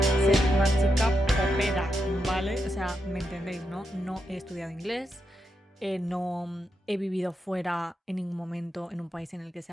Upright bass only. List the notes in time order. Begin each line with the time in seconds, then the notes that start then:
Already playing: C2
0.34 C2
1.29 C2
2.25 C2
3.21 D#2
4.16 D#2
5.11 G2
6.08 G2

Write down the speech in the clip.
ser una chica popera, ¿vale? O sea, ¿me entendéis, no? No he estudiado inglés, eh, no he vivido fuera en ningún momento en un país en el que se